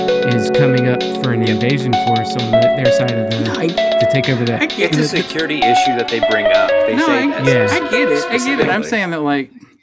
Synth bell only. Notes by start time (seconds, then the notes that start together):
0.08 B4
0.22 B4
0.55 B4
0.69 B4
1.93 F#5
2.07 F#5
2.53 E5
2.62 E5
2.85 C#5
3.78 E5
3.92 E5
5.62 F#5
5.76 F#5
6.23 E5
6.31 E5
6.45 E5
6.69 C#5
7.47 B4
7.61 B4
7.93 B4
8.07 B4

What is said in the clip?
is coming up for an invasion force on the, their side of the I- to take over I that. get It's a it. security issue that they bring up. They No, say I- that. Yeah. I get it. I get it. I'm saying that like.